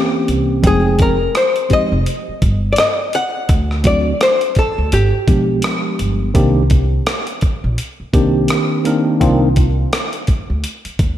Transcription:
Already playing: E3 A#3 C4 C#4 G4
0.28 C2, closed hi-hat
0.62 F1 F3 G#3 C4 D#4 G5, kick, closed hi-hat
0.67 G#4
0.99 A#4, kick, closed hi-hat
1.35 C5, cross-stick, closed hi-hat
1.56 closed hi-hat
1.69 F3 G#3 C4 D#4 G4, kick, closed hi-hat
1.73 D#5
1.92 F1
2.06 closed hi-hat
2.28 muted upright bass stroke
2.42 G1, kick, closed hi-hat
2.73 D5, closed hi-hat
2.78 D#5, cross-stick
3.13 F#5, closed hi-hat
3.49 D2, kick, closed hi-hat
3.71 cross-stick
3.84 F#3 A3 C4 D4 F#4 D5, kick, closed hi-hat
4.21 C5, cross-stick, closed hi-hat
4.41 closed hi-hat
4.55 A4, kick, closed hi-hat
4.78 D2
4.92 G1 G4, closed hi-hat
5.14 muted upright bass stroke
5.27 B1 F3 G#3 B3 D4 G4, kick, closed hi-hat
5.62 cross-stick, closed hi-hat
5.99 G1, closed hi-hat
6.34 C2 D#3 A#3 C4 D4 G4, kick, closed hi-hat
6.70 kick, closed hi-hat
7.07 cross-stick, closed hi-hat
7.27 closed hi-hat
7.41 kick, closed hi-hat
7.64 A#1
7.78 closed hi-hat
8.00 muted upright bass stroke
8.13 C2 D#3 A#3 C4 D4 G4, kick, closed hi-hat
8.48 cross-stick, closed hi-hat
8.85 D#3 A#3 C4 D4 A#4, closed hi-hat
9.21 C2 D#3 A#3 C4 D4 F4, kick, closed hi-hat
9.56 kick, closed hi-hat
9.93 cross-stick, closed hi-hat
10.13 closed hi-hat
10.27 kick, closed hi-hat
10.50 D2
10.64 closed hi-hat
10.85 muted upright bass stroke, closed hi-hat
10.99 D#2, kick, closed hi-hat

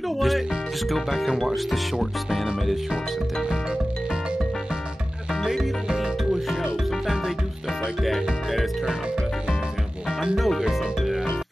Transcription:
0.21 D#2 G4, high conga, long guiro
0.50 A#1 D#4 G4 A#4, high conga, short guiro
0.66 A#4, short guiro
0.81 A#1 A#4, high conga, long guiro
0.95 D#4 G4 A#4
1.10 F2 D#4 G4 A#4, high conga, short guiro
1.25 G#4, short guiro
1.40 A#1 G4, high conga, long guiro
1.55 F4
1.71 F2 D4 F4 A#4, high conga, short guiro
1.86 short guiro
2.01 G1, high conga, long guiro
2.15 D4 G4 A#4
2.30 D2 D4 G4 A#4 G5, high conga, short guiro
2.45 D5, short guiro
2.61 D#2 G4, bombo low, bombo rim, high conga, long guiro
2.90 A#1 D#4 G4 A#4, bombo rim, high conga, short guiro
3.06 A#4, bombo rim, short guiro
3.20 A#1, bombo low, bombo rim, high conga, long guiro
3.35 D#4 G4 A#4
3.50 A#1 D#4 G4 A#4, bombo low, bombo rim, high conga, short guiro
3.65 C5, bombo rim, short guiro
3.80 A#1, bombo low, bombo rim, high conga, long guiro
3.96 A#4
4.10 F2 D4 F4 A#4, bombo rim, high conga, short guiro
4.25 C5, bombo rim, short guiro
4.40 G1 A#4, bombo low, bombo rim, high conga, long guiro
4.55 D4 G4 A#4
4.70 D2 D4 G4 A#4, bombo rim, high conga, short guiro
4.86 bombo rim, short guiro
5.00 D#2, bombo low, bombo rim, high conga, high timbale, long guiro
5.29 D#4 G4 A#4, bombo rim, high conga, high timbale, short guiro
5.43 G4, bombo rim, high timbale, short guiro
5.57 G2 A#4, bombo low, bombo rim, high conga, high timbale, long guiro
5.74 D#4 G4 A#4
5.88 A#1 D#4 G4 A#4 C5, bombo rim, high conga, high timbale, short guiro
6.04 A#4, bombo rim, high timbale, short guiro
6.19 A#1 G4, bombo low, bombo rim, high conga, high timbale, long guiro
6.47 D4 F4 A#4, bombo rim, high conga, high timbale, short guiro
6.64 F4, bombo rim, high timbale, short guiro
6.79 G1 G4, bombo low, bombo rim, high conga, high timbale, long guiro
6.92 D4 G4 A#4
7.08 D2 D4 G4 A#4, bombo low, bombo rim, high conga, high timbale, short guiro
7.24 bombo rim, high timbale, short guiro
7.39 D#2, bombo low, bombo rim, high conga, high timbale, long guiro
7.68 D#4 G4 A#4, bombo rim, high conga, high timbale, short guiro
7.83 F4, bombo rim, high timbale, short guiro
7.97 G2 G4, bombo low, bombo rim, high conga, high timbale, long guiro
8.12 D#4 G4 A#4
8.28 A#1 D#4 G4 A#4, bombo low, bombo rim, high conga, high timbale, low timbale, short guiro
8.43 G#4, bombo rim, high timbale, short guiro
8.58 A#1 A#4, bombo low, bombo rim, high conga, high timbale, long guiro
8.74 A#4
8.87 D4 F4 A#4, bombo rim, high conga, high timbale, short guiro
9.03 C5, bombo rim, high timbale, short guiro
9.18 G1 D5, bombo low, bombo rim, high conga, high timbale, long guiro
9.32 D4 G4 A#4
9.47 D2 D4 G4 C5, bombo low, bombo rim, high conga, high timbale, short guiro
9.63 bombo rim, high timbale, short guiro
9.77 D#2, bombo low, bombo rim, high conga, high timbale, long guiro
10.06 D#4 G4 A#4, bombo rim, high conga, high timbale, short guiro
10.22 G4, bombo rim, high timbale, short guiro
10.37 G2 A#4, bombo low, bombo rim, high conga, high timbale, long guiro
10.51 D#4 G4 A#4
10.66 A#1 D#4 G4 C5, bombo low, bombo rim, high conga, high timbale, low timbale, short guiro
10.82 A#4, bombo rim, high timbale, short guiro
10.97 A#1 G4, bombo low, bombo rim, high conga, high timbale, long guiro
11.25 D4 F4 A#4, bombo rim, high conga, high timbale, short guiro
11.29 F4

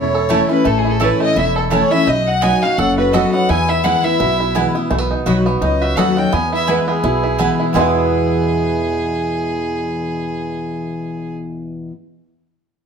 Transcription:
Already playing: E1 E2 A3 C#4 E4 A4 C#5
0.14 A4
0.29 E3 A3 C#4 E4 C#5 A5
0.49 C#4 E4 B4
0.65 A1 A2 A3 A4
0.78 G#4
0.85 E4
0.89 A4
1.00 E3 A3 C#4 E4 A4 B4 C#5 A5
1.20 A3 D#5
1.36 E1 E2 E4 E5
1.56 A4
1.70 E3 A3 C#4 E4 C#5 A5
1.91 C#4 E4 E5
2.06 B1 B2 D#4 D#5
2.27 F#5
2.41 F#3 B3 D#4 F#4 D#5 G#5 B5
2.62 D#4 F#4 F5
2.77 F#1 F#2 A4 F#5
2.97 F#4 B4
3.13 F#3 B3 D#4 F#4 A4 D#5 B5
3.32 B3 D#4 F#4 F#5
3.49 E2 E4 G#5
3.68 E4 E5
3.84 E3 G#3 B3 E4 B4 F#5 G#5
4.03 B3 E4 E5
4.20 B1 B2 E4
4.40 E4
4.55 E3 G#3 B3 E4 B4 G#5
4.75 B3 E4
4.90 B1 B2 A3
4.98 B3
5.11 D#4
5.26 B1 F#3 B3 D#4 F#4 D#5 B5
5.46 B3 D#4 F#4
5.61 C#2 F#2 D#4 D#5
5.82 F#4 E5
5.96 D#2 F#3 B3 D#4 F#4 A4 D#5 F#5 B5
6.17 D#4 F#4 G5
6.33 E2 B3 G#5
6.52 E4 E5
6.67 E3 G#3 B3 E4 B4 G#5
6.88 B3 G#4
7.03 B1 B2 E4
7.23 E4
7.39 E3 G#3 B3 E4 B4 G#5
7.60 E4
7.73 E2 B2 E3 G#3 B3 E4 G#4 B4 G#5
7.77 B3 E4
7.81 G#4

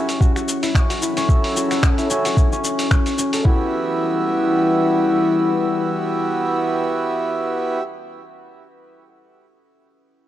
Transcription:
Already playing: F#3 C#4 E4 F#4 C#5 F#5
0.09 open hi-hat, cabasa
0.21 F#4, kick, cabasa
0.36 F#4 A4, finger snap, cabasa
0.48 cabasa
0.63 E4, open hi-hat, cabasa
0.75 C#4, finger snap, kick, cabasa
0.90 F#4, open hi-hat, cabasa
1.02 E4, cabasa
1.17 C#4, open hi-hat, cabasa
1.27 C#4 E4 F#4 A4, kick, cabasa
1.31 E5
1.44 open hi-hat
1.56 F#4, cabasa
1.71 F#4, finger snap, open hi-hat, cabasa
1.83 finger snap, kick, cabasa
1.98 E4, open hi-hat, cabasa
2.09 C#4 E4 F#4 A4 E5, cabasa
2.25 F#4, open hi-hat, cabasa
2.37 E4, kick, cabasa
2.52 C#4, cabasa
2.64 cabasa
2.79 open hi-hat, cabasa
2.91 C#5, finger snap, kick, cabasa
3.06 open hi-hat, cabasa
3.18 C#4, cabasa
3.33 A4, open hi-hat, cabasa
3.42 E3 B3 E4 F#4, kick
3.47 G4 E5
3.54 E4
3.63 G3
3.70 B4
3.78 F#5

